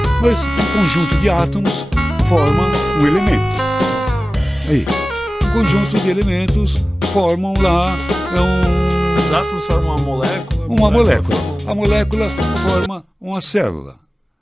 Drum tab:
CC |----------------|----------------|x---------------|----------------|
HH |x-x-x-x-x-x-x-x-|x-x-x-x-x-x-x-x-|--x-x-x-x-x-x-x-|x-x-x-x-x-x-x-x-|
SD |----o-------o---|----o-----o-o---|----o------oo---|----o------oo---|
BD |o-------o-----o-|o-------o-----o-|o-------o-----o-|o-------o-----o-|

CC |----------------|----------------|
HH |x-x-x-x-x-x-x-x-|x-x-x-x-x-x-----|
SD |----o-------o---|----o------ooooo|
BD |o-------o-----o-|o-------o-------|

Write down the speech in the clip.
Mas um conjunto de átomos forma um elemento. Uhum. Aí, um conjunto de elementos formam lá um... Os átomos formam uma molécula. Uma molécula. molécula. Um... A molécula forma uma célula.